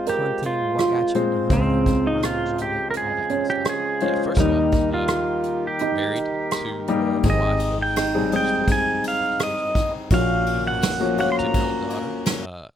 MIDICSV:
0, 0, Header, 1, 7, 480
1, 0, Start_track
1, 0, Key_signature, -4, "major"
1, 0, Tempo, 717703
1, 1007, Time_signature, 4, 2, 24, 8
1, 8334, End_track
2, 0, Start_track
2, 0, Title_t, "Pedal steel guitar"
2, 0, Program_c, 0, 26
2, 63, Note_on_c, 0, 67, 87
2, 302, Note_off_c, 0, 67, 0
2, 309, Note_on_c, 0, 65, 82
2, 751, Note_off_c, 0, 65, 0
2, 1022, Note_on_c, 0, 60, 76
2, 1385, Note_off_c, 0, 60, 0
2, 1385, Note_on_c, 0, 63, 83
2, 1499, Note_off_c, 0, 63, 0
2, 1505, Note_on_c, 0, 65, 95
2, 1742, Note_off_c, 0, 65, 0
2, 1751, Note_on_c, 0, 67, 90
2, 1938, Note_off_c, 0, 67, 0
2, 1943, Note_on_c, 0, 70, 75
2, 1978, Note_off_c, 0, 70, 0
2, 1988, Note_on_c, 0, 68, 106
2, 2313, Note_off_c, 0, 68, 0
2, 2340, Note_on_c, 0, 67, 97
2, 2456, Note_off_c, 0, 67, 0
2, 2471, Note_on_c, 0, 68, 107
2, 2818, Note_off_c, 0, 68, 0
2, 2943, Note_on_c, 0, 63, 78
2, 3270, Note_off_c, 0, 63, 0
2, 3303, Note_on_c, 0, 65, 90
2, 3788, Note_off_c, 0, 65, 0
2, 3794, Note_on_c, 0, 67, 83
2, 4473, Note_off_c, 0, 67, 0
2, 4881, Note_on_c, 0, 75, 70
2, 5199, Note_off_c, 0, 75, 0
2, 5233, Note_on_c, 0, 79, 82
2, 5583, Note_off_c, 0, 79, 0
2, 5591, Note_on_c, 0, 79, 77
2, 5825, Note_off_c, 0, 79, 0
2, 5830, Note_on_c, 0, 80, 91
2, 6065, Note_off_c, 0, 80, 0
2, 6072, Note_on_c, 0, 77, 84
2, 6306, Note_off_c, 0, 77, 0
2, 6309, Note_on_c, 0, 75, 84
2, 6633, Note_off_c, 0, 75, 0
2, 6781, Note_on_c, 0, 77, 83
2, 7108, Note_off_c, 0, 77, 0
2, 7139, Note_on_c, 0, 78, 93
2, 7486, Note_off_c, 0, 78, 0
2, 7494, Note_on_c, 0, 78, 90
2, 7565, Note_off_c, 0, 78, 0
2, 7569, Note_on_c, 0, 84, 71
2, 7611, Note_off_c, 0, 84, 0
2, 7616, Note_on_c, 0, 82, 90
2, 8334, Note_off_c, 0, 82, 0
2, 8334, End_track
3, 0, Start_track
3, 0, Title_t, "Felt piano"
3, 0, Program_c, 1, 0
3, 48, Note_on_c, 1, 70, 60
3, 531, Note_on_c, 1, 65, 65
3, 935, Note_off_c, 1, 70, 0
3, 1222, Note_off_c, 1, 65, 0
3, 2207, Note_on_c, 1, 61, 58
3, 3093, Note_off_c, 1, 61, 0
3, 3888, Note_on_c, 1, 63, 74
3, 4774, Note_off_c, 1, 63, 0
3, 5329, Note_on_c, 1, 63, 65
3, 6215, Note_off_c, 1, 63, 0
3, 8334, End_track
4, 0, Start_track
4, 0, Title_t, "Harmonium"
4, 0, Program_c, 2, 20
4, 0, Note_on_c, 2, 56, 74
4, 0, Note_on_c, 2, 65, 76
4, 0, Note_on_c, 2, 72, 67
4, 1007, Note_on_c, 2, 49, 73
4, 2899, Note_off_c, 2, 65, 0
4, 2900, Note_off_c, 2, 72, 0
4, 2902, Note_off_c, 2, 56, 0
4, 2907, Note_off_c, 2, 49, 0
4, 2924, Note_on_c, 2, 63, 66
4, 2926, Note_on_c, 2, 67, 65
4, 2927, Note_on_c, 2, 51, 71
4, 2928, Note_on_c, 2, 70, 81
4, 4826, Note_off_c, 2, 63, 0
4, 4827, Note_off_c, 2, 51, 0
4, 4827, Note_off_c, 2, 67, 0
4, 4828, Note_off_c, 2, 70, 0
4, 4846, Note_on_c, 2, 63, 74
4, 4848, Note_on_c, 2, 60, 67
4, 6746, Note_off_c, 2, 63, 0
4, 6748, Note_off_c, 2, 60, 0
4, 6757, Note_on_c, 2, 61, 81
4, 6759, Note_on_c, 2, 58, 64
4, 8334, Note_off_c, 2, 58, 0
4, 8334, Note_off_c, 2, 61, 0
4, 8334, End_track
5, 0, Start_track
5, 0, Title_t, "Upright piano"
5, 0, Program_c, 3, 0
5, 0, Control_c, 3, 64, 127
5, 0, Note_on_c, 3, 29, 49
5, 0, Note_on_c, 3, 41, 53
5, 0, Note_on_c, 3, 56, 59
5, 0, Note_on_c, 3, 60, 57
5, 0, Note_on_c, 3, 65, 59
5, 0, Note_on_c, 3, 72, 71
5, 769, Note_off_c, 3, 65, 0
5, 769, Note_on_c, 3, 65, 58
5, 770, Note_off_c, 3, 56, 0
5, 770, Note_on_c, 3, 56, 69
5, 771, Note_off_c, 3, 72, 0
5, 771, Note_on_c, 3, 72, 74
5, 772, Note_off_c, 3, 60, 0
5, 772, Note_on_c, 3, 60, 63
5, 944, Note_off_c, 3, 65, 0
5, 945, Note_off_c, 3, 56, 0
5, 945, Note_off_c, 3, 60, 0
5, 945, Note_off_c, 3, 72, 0
5, 982, Note_off_c, 3, 29, 0
5, 983, Note_off_c, 3, 41, 0
5, 1006, Note_on_c, 3, 37, 59
5, 1006, Note_on_c, 3, 56, 65
5, 1006, Note_on_c, 3, 72, 64
5, 1009, Note_on_c, 3, 49, 58
5, 1010, Note_on_c, 3, 60, 60
5, 1013, Note_on_c, 3, 65, 61
5, 1017, Control_c, 3, 64, 0
5, 1139, Control_c, 3, 64, 127
5, 1710, Note_off_c, 3, 56, 0
5, 1711, Note_off_c, 3, 72, 0
5, 1712, Note_off_c, 3, 60, 0
5, 1714, Note_off_c, 3, 65, 0
5, 2687, Note_on_c, 3, 65, 63
5, 2687, Note_on_c, 3, 72, 74
5, 2688, Note_on_c, 3, 61, 62
5, 2690, Note_on_c, 3, 56, 68
5, 2862, Note_off_c, 3, 65, 0
5, 2862, Note_off_c, 3, 72, 0
5, 2863, Note_off_c, 3, 61, 0
5, 2864, Note_off_c, 3, 56, 0
5, 2898, Note_off_c, 3, 37, 0
5, 2900, Note_off_c, 3, 49, 0
5, 2925, Note_on_c, 3, 51, 53
5, 2926, Note_on_c, 3, 58, 62
5, 2926, Note_on_c, 3, 70, 67
5, 2927, Note_on_c, 3, 55, 66
5, 2928, Note_on_c, 3, 39, 55
5, 2928, Note_on_c, 3, 63, 58
5, 2935, Control_c, 3, 64, 0
5, 3054, Control_c, 3, 64, 127
5, 3630, Note_off_c, 3, 58, 0
5, 3630, Note_off_c, 3, 70, 0
5, 3631, Note_off_c, 3, 55, 0
5, 3631, Note_off_c, 3, 63, 0
5, 4604, Note_on_c, 3, 63, 69
5, 4605, Note_on_c, 3, 55, 81
5, 4605, Note_on_c, 3, 58, 73
5, 4606, Note_on_c, 3, 67, 84
5, 4781, Note_off_c, 3, 55, 0
5, 4781, Note_off_c, 3, 58, 0
5, 4781, Note_off_c, 3, 63, 0
5, 4782, Note_off_c, 3, 67, 0
5, 4819, Note_off_c, 3, 51, 0
5, 4820, Note_off_c, 3, 39, 0
5, 4846, Note_on_c, 3, 67, 62
5, 4847, Note_on_c, 3, 32, 55
5, 4849, Note_on_c, 3, 44, 49
5, 4849, Note_on_c, 3, 63, 60
5, 4852, Note_on_c, 3, 60, 59
5, 4855, Note_on_c, 3, 68, 72
5, 4856, Control_c, 3, 64, 0
5, 4971, Control_c, 3, 64, 127
5, 5286, Note_off_c, 3, 67, 0
5, 5288, Note_off_c, 3, 63, 0
5, 5289, Note_off_c, 3, 60, 0
5, 5291, Note_off_c, 3, 68, 0
5, 5449, Note_on_c, 3, 68, 67
5, 5453, Note_on_c, 3, 60, 60
5, 5454, Note_on_c, 3, 55, 63
5, 5454, Note_on_c, 3, 63, 65
5, 5535, Note_off_c, 3, 68, 0
5, 5537, Note_off_c, 3, 60, 0
5, 5538, Note_off_c, 3, 55, 0
5, 5538, Note_off_c, 3, 63, 0
5, 5571, Note_on_c, 3, 56, 74
5, 5571, Note_on_c, 3, 63, 63
5, 5572, Note_on_c, 3, 60, 64
5, 5573, Note_on_c, 3, 68, 75
5, 6273, Note_off_c, 3, 56, 0
5, 6273, Note_off_c, 3, 60, 0
5, 6273, Note_off_c, 3, 63, 0
5, 6274, Note_off_c, 3, 68, 0
5, 6740, Note_off_c, 3, 32, 0
5, 6741, Note_off_c, 3, 44, 0
5, 6766, Note_on_c, 3, 61, 59
5, 6766, Note_on_c, 3, 65, 64
5, 6767, Note_on_c, 3, 34, 58
5, 6767, Note_on_c, 3, 46, 56
5, 6767, Note_on_c, 3, 66, 73
5, 6771, Note_on_c, 3, 58, 57
5, 6775, Control_c, 3, 64, 0
5, 6892, Control_c, 3, 64, 127
5, 7206, Note_off_c, 3, 61, 0
5, 7206, Note_off_c, 3, 65, 0
5, 7207, Note_off_c, 3, 66, 0
5, 7208, Note_off_c, 3, 58, 0
5, 7356, Note_on_c, 3, 53, 66
5, 7360, Note_on_c, 3, 58, 62
5, 7360, Note_on_c, 3, 61, 63
5, 7363, Note_on_c, 3, 66, 72
5, 7449, Note_off_c, 3, 53, 0
5, 7451, Note_off_c, 3, 58, 0
5, 7451, Note_off_c, 3, 61, 0
5, 7453, Note_off_c, 3, 66, 0
5, 7478, Note_on_c, 3, 58, 61
5, 7479, Note_on_c, 3, 65, 67
5, 7480, Note_on_c, 3, 61, 62
5, 7481, Note_on_c, 3, 66, 73
5, 8187, Note_off_c, 3, 58, 0
5, 8187, Note_off_c, 3, 61, 0
5, 8187, Note_off_c, 3, 65, 0
5, 8188, Note_off_c, 3, 66, 0
5, 8334, Note_off_c, 3, 34, 0
5, 8334, Note_off_c, 3, 46, 0
5, 8334, End_track
6, 0, Start_track
6, 0, Title_t, "Fingered electric bass"
6, 0, Program_c, 4, 33
6, 0, Note_on_c, 4, 29, 78
6, 979, Note_off_c, 4, 29, 0
6, 1002, Note_on_c, 4, 37, 82
6, 2897, Note_off_c, 4, 37, 0
6, 2922, Note_on_c, 4, 39, 80
6, 4817, Note_off_c, 4, 39, 0
6, 4842, Note_on_c, 4, 32, 79
6, 6737, Note_off_c, 4, 32, 0
6, 6760, Note_on_c, 4, 34, 87
6, 8334, Note_off_c, 4, 34, 0
6, 8334, End_track
7, 0, Start_track
7, 0, Title_t, "Drums"
7, 42, Note_on_c, 9, 42, 70
7, 109, Note_off_c, 9, 42, 0
7, 283, Note_on_c, 9, 42, 51
7, 349, Note_off_c, 9, 42, 0
7, 522, Note_on_c, 9, 42, 64
7, 529, Note_on_c, 9, 37, 82
7, 589, Note_off_c, 9, 42, 0
7, 596, Note_off_c, 9, 37, 0
7, 765, Note_on_c, 9, 42, 52
7, 832, Note_off_c, 9, 42, 0
7, 1004, Note_on_c, 9, 36, 84
7, 1004, Note_on_c, 9, 42, 62
7, 1070, Note_off_c, 9, 42, 0
7, 1071, Note_off_c, 9, 36, 0
7, 1246, Note_on_c, 9, 36, 71
7, 1248, Note_on_c, 9, 42, 54
7, 1313, Note_off_c, 9, 36, 0
7, 1315, Note_off_c, 9, 42, 0
7, 1487, Note_on_c, 9, 42, 66
7, 1494, Note_on_c, 9, 37, 83
7, 1554, Note_off_c, 9, 42, 0
7, 1561, Note_off_c, 9, 37, 0
7, 1726, Note_on_c, 9, 42, 50
7, 1793, Note_off_c, 9, 42, 0
7, 1964, Note_on_c, 9, 42, 60
7, 2031, Note_off_c, 9, 42, 0
7, 2203, Note_on_c, 9, 42, 49
7, 2270, Note_off_c, 9, 42, 0
7, 2439, Note_on_c, 9, 42, 62
7, 2445, Note_on_c, 9, 37, 91
7, 2506, Note_off_c, 9, 42, 0
7, 2512, Note_off_c, 9, 37, 0
7, 2677, Note_on_c, 9, 42, 47
7, 2743, Note_off_c, 9, 42, 0
7, 2917, Note_on_c, 9, 42, 61
7, 2922, Note_on_c, 9, 36, 81
7, 2984, Note_off_c, 9, 42, 0
7, 2989, Note_off_c, 9, 36, 0
7, 3155, Note_on_c, 9, 42, 51
7, 3161, Note_on_c, 9, 36, 70
7, 3222, Note_off_c, 9, 42, 0
7, 3228, Note_off_c, 9, 36, 0
7, 3395, Note_on_c, 9, 42, 66
7, 3401, Note_on_c, 9, 37, 90
7, 3461, Note_off_c, 9, 42, 0
7, 3468, Note_off_c, 9, 37, 0
7, 3634, Note_on_c, 9, 42, 45
7, 3701, Note_off_c, 9, 42, 0
7, 3871, Note_on_c, 9, 42, 68
7, 3938, Note_off_c, 9, 42, 0
7, 4116, Note_on_c, 9, 42, 52
7, 4183, Note_off_c, 9, 42, 0
7, 4353, Note_on_c, 9, 42, 69
7, 4360, Note_on_c, 9, 37, 86
7, 4420, Note_off_c, 9, 42, 0
7, 4427, Note_off_c, 9, 37, 0
7, 4598, Note_on_c, 9, 42, 52
7, 4664, Note_off_c, 9, 42, 0
7, 4836, Note_on_c, 9, 51, 61
7, 4841, Note_on_c, 9, 36, 82
7, 4903, Note_off_c, 9, 51, 0
7, 4908, Note_off_c, 9, 36, 0
7, 5080, Note_on_c, 9, 51, 50
7, 5147, Note_off_c, 9, 51, 0
7, 5324, Note_on_c, 9, 51, 63
7, 5330, Note_on_c, 9, 37, 83
7, 5391, Note_off_c, 9, 51, 0
7, 5397, Note_off_c, 9, 37, 0
7, 5564, Note_on_c, 9, 51, 49
7, 5630, Note_off_c, 9, 51, 0
7, 5802, Note_on_c, 9, 51, 60
7, 5803, Note_on_c, 9, 36, 70
7, 5869, Note_off_c, 9, 51, 0
7, 5870, Note_off_c, 9, 36, 0
7, 6045, Note_on_c, 9, 51, 49
7, 6112, Note_off_c, 9, 51, 0
7, 6281, Note_on_c, 9, 51, 61
7, 6288, Note_on_c, 9, 37, 90
7, 6348, Note_off_c, 9, 51, 0
7, 6355, Note_off_c, 9, 37, 0
7, 6522, Note_on_c, 9, 36, 68
7, 6525, Note_on_c, 9, 51, 50
7, 6589, Note_off_c, 9, 36, 0
7, 6592, Note_off_c, 9, 51, 0
7, 6757, Note_on_c, 9, 51, 63
7, 6760, Note_on_c, 9, 36, 83
7, 6824, Note_off_c, 9, 51, 0
7, 6827, Note_off_c, 9, 36, 0
7, 6997, Note_on_c, 9, 51, 49
7, 7064, Note_off_c, 9, 51, 0
7, 7238, Note_on_c, 9, 51, 68
7, 7245, Note_on_c, 9, 38, 87
7, 7305, Note_off_c, 9, 51, 0
7, 7311, Note_off_c, 9, 38, 0
7, 7476, Note_on_c, 9, 51, 50
7, 7543, Note_off_c, 9, 51, 0
7, 7717, Note_on_c, 9, 51, 65
7, 7720, Note_on_c, 9, 36, 69
7, 7784, Note_off_c, 9, 51, 0
7, 7787, Note_off_c, 9, 36, 0
7, 7960, Note_on_c, 9, 51, 52
7, 8027, Note_off_c, 9, 51, 0
7, 8197, Note_on_c, 9, 51, 70
7, 8203, Note_on_c, 9, 38, 83
7, 8263, Note_off_c, 9, 51, 0
7, 8270, Note_off_c, 9, 38, 0
7, 8334, End_track
0, 0, End_of_file